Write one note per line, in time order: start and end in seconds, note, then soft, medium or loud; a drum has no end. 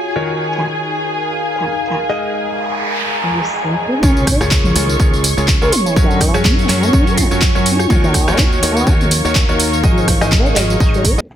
0.00 0.13 F#3 medium
0.00 0.13 C#4 medium
0.00 0.21 F4 medium
0.00 0.13 F#4 medium
0.00 0.94 F#4 medium
0.00 4.04 G#4 medium
0.00 0.13 A#4 medium
0.00 0.13 C#5 medium
0.00 0.94 C#5 medium
0.00 0.94 G#5 medium
0.00 4.04 G#5 medium
0.16 2.07 D#3 medium
0.16 2.07 D#4 medium
0.16 2.85 D#4 medium
0.16 2.07 F#4 medium
0.16 2.07 A#4 medium
0.16 2.07 C#5 medium
0.63 2.87 A#4 medium
0.89 2.87 F5 medium
2.09 4.00 G#3 medium
2.09 4.00 D#4 medium
2.09 6.61 G#4 medium
2.09 4.00 G#4 medium
2.09 4.00 A#4 medium
2.09 4.00 D#5 medium
2.09 noise sweep medium
2.71 4.71 A#5 medium
2.98 6.57 D#5 medium
4.03 4.38 C#2 loud
4.03 4.26 C#3 loud
4.03 6.61 C#4 medium
4.03 4.26 F4 medium
4.03 4.26 G#4 medium
4.03 4.26 A#4 medium
4.03 4.26 C#5 loud
4.03 11.21 C#5 medium
4.03 11.21 C#6 medium
4.03 kick loud
4.03 tambourine soft
4.03 sub drop medium
4.17 tambourine soft
4.27 kick medium
4.27 cross-stick medium
4.27 open hi-hat loud
4.27 tambourine medium
4.41 4.73 C#2 loud
4.41 4.73 C#3 loud
4.41 4.73 F4 medium
4.41 4.73 G#4 medium
4.41 4.73 A#4 medium
4.41 4.73 C#5 loud
4.41 cross-stick medium
4.41 tambourine soft
4.51 kick loud
4.51 clap loud
4.51 tambourine soft
4.65 tambourine soft
4.76 4.98 C#2 medium
4.76 4.97 C#3 medium
4.76 4.97 F4 medium
4.76 4.97 G#4 medium
4.76 4.97 A#4 medium
4.76 4.97 C#5 medium
4.76 open hi-hat loud
4.76 tambourine medium
4.89 tambourine soft
5.00 5.35 C#2 medium
5.00 5.23 C#3 medium
5.00 5.23 F4 medium
5.00 5.23 G#4 medium
5.00 5.23 A#4 medium
5.00 5.22 C#5 medium
5.00 kick loud
5.00 tambourine soft
5.14 tambourine soft
5.24 open hi-hat loud
5.24 tambourine medium
5.37 5.59 C#2 loud
5.37 5.50 C#3 medium
5.37 5.50 F4 medium
5.37 5.50 G#4 medium
5.37 5.50 A#4 medium
5.37 5.50 C#5 medium
5.37 tambourine soft
5.48 kick loud
5.48 clap loud
5.48 tambourine soft
5.62 5.69 C#2 loud
5.62 5.71 F4 medium
5.62 5.71 G#4 medium
5.62 5.71 A#4 medium
5.62 5.71 C#5 loud
5.62 tambourine soft
5.72 8.68 F#4 medium
5.72 5.93 C#5 medium
5.72 open hi-hat loud
5.72 tambourine medium
5.86 tambourine soft
5.96 6.31 F#2 medium
5.96 6.19 F#3 loud
5.96 6.19 C#4 medium
5.96 6.19 F#4 medium
5.96 6.19 A#4 medium
5.96 6.19 C#5 loud
5.96 kick loud
5.96 tambourine soft
6.11 tambourine soft
6.18 8.68 C#5 medium
6.18 kick medium
6.18 cross-stick medium
6.18 open hi-hat loud
6.18 tambourine medium
6.34 6.67 F#2 loud
6.34 6.66 F#3 loud
6.34 6.66 C#4 medium
6.34 6.67 F#4 medium
6.34 6.54 G#4 medium
6.34 6.66 A#4 medium
6.34 6.66 C#5 loud
6.34 cross-stick medium
6.34 tambourine soft
6.45 kick loud
6.45 clap loud
6.45 tambourine soft
6.59 tambourine soft
6.69 6.91 F#2 medium
6.69 6.91 F#3 medium
6.69 6.91 C#4 medium
6.69 6.91 F#4 medium
6.69 6.91 A#4 medium
6.69 6.91 C#5 medium
6.69 8.68 G#5 medium
6.69 clap medium
6.69 open hi-hat loud
6.69 tambourine medium
6.83 tambourine soft
6.93 7.28 F#2 loud
6.93 7.16 F#3 medium
6.93 7.16 C#4 medium
6.93 7.16 F#4 medium
6.93 7.16 A#4 medium
6.93 7.16 C#5 medium
6.93 kick loud
6.93 tambourine soft
7.07 tambourine soft
7.17 7.38 F4 medium
7.17 kick medium
7.17 open hi-hat loud
7.17 tambourine medium
7.31 7.53 F#2 loud
7.31 7.44 F#3 medium
7.31 7.44 C#4 medium
7.31 7.44 F#4 medium
7.31 7.44 A#4 medium
7.31 7.44 C#5 medium
7.31 tambourine soft
7.42 kick loud
7.42 clap loud
7.42 tambourine soft
7.55 7.88 F#2 medium
7.55 7.68 F#3 medium
7.55 7.68 C#4 medium
7.55 7.68 F#4 medium
7.55 7.68 A#4 medium
7.55 7.68 C#5 loud
7.55 tambourine soft
7.66 open hi-hat loud
7.66 tambourine medium
7.79 7.86 F4 medium
7.79 cross-stick medium
7.79 tambourine soft
7.90 8.25 D#2 loud
7.90 8.13 D#3 loud
7.90 10.62 D#4 medium
7.90 8.13 D#4 medium
7.90 7.99 F4 medium
7.90 8.13 F#4 medium
7.90 8.13 A#4 medium
7.90 8.13 C#5 loud
7.90 kick loud
7.90 tambourine soft
8.04 tambourine soft
8.14 kick medium
8.14 cross-stick medium
8.14 open hi-hat loud
8.14 tambourine medium
8.28 8.61 D#2 loud
8.28 8.60 D#3 loud
8.28 8.60 D#4 medium
8.28 8.60 F#4 medium
8.28 8.60 A#4 medium
8.28 8.60 C#5 loud
8.28 cross-stick medium
8.28 tambourine soft
8.38 kick loud
8.38 clap loud
8.38 tambourine soft
8.52 tambourine soft
8.63 8.85 D#2 loud
8.63 8.84 D#3 medium
8.63 8.84 D#4 medium
8.63 8.84 F#4 medium
8.63 8.84 A#4 medium
8.63 8.84 C#5 medium
8.63 open hi-hat loud
8.63 tambourine medium
8.75 10.62 A#4 medium
8.75 10.62 F5 medium
8.75 tambourine soft
8.87 9.22 D#2 medium
8.87 9.10 D#3 medium
8.87 9.10 D#4 medium
8.87 9.10 F#4 medium
8.87 9.10 A#4 medium
8.87 9.10 C#5 medium
8.87 kick loud
8.87 tambourine soft
9.01 tambourine soft
9.11 open hi-hat loud
9.11 tambourine medium
9.25 9.46 D#2 loud
9.25 9.38 D#3 medium
9.25 9.38 D#4 medium
9.25 9.38 F#4 medium
9.25 9.38 A#4 medium
9.25 9.38 C#5 medium
9.25 tambourine soft
9.35 kick loud
9.35 clap loud
9.35 tambourine soft
9.49 9.82 D#2 medium
9.49 9.62 D#3 medium
9.49 9.62 D#4 medium
9.49 9.62 F#4 medium
9.49 9.62 A#4 medium
9.49 9.62 C#5 loud
9.49 tambourine soft
9.60 open hi-hat loud
9.60 tambourine medium
9.73 tambourine soft
9.84 10.19 G#1 loud
9.84 10.07 G#3 loud
9.84 10.06 D#4 medium
9.84 11.21 G#4 medium
9.84 10.07 G#4 medium
9.84 10.07 A#4 medium
9.84 10.06 D#5 loud
9.84 kick loud
9.84 tambourine soft
9.98 tambourine soft
10.08 kick medium
10.08 cross-stick medium
10.08 open hi-hat loud
10.08 tambourine medium
10.21 10.54 G#1 loud
10.21 10.54 G#3 loud
10.21 10.54 D#4 medium
10.21 10.54 G#4 medium
10.21 10.54 A#4 medium
10.21 10.54 D#5 loud
10.21 cross-stick medium
10.21 tambourine soft
10.32 kick loud
10.32 clap loud
10.32 tambourine soft
10.46 tambourine soft
10.52 11.21 A#5 medium
10.56 10.78 G#1 loud
10.56 10.78 G#3 medium
10.56 10.78 D#4 medium
10.56 10.78 G#4 medium
10.56 10.78 A#4 medium
10.56 10.78 D#5 medium
10.56 clap medium
10.56 open hi-hat loud
10.56 tambourine medium
10.70 11.21 D#5 medium
10.70 tambourine soft
10.80 11.15 G#1 medium
10.80 11.03 G#3 medium
10.80 11.03 D#4 medium
10.80 11.03 G#4 medium
10.80 11.03 A#4 medium
10.80 11.03 D#5 medium
10.80 kick loud
10.80 tambourine soft
10.94 tambourine soft
11.05 kick medium
11.05 open hi-hat loud
11.05 tambourine medium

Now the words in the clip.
Tap, tap, tap. Are you sleeping or awake, my dear? Hey, my doll, I'm here, I'm here. Hey, my doll, how are you? Have you remembered? Are you true?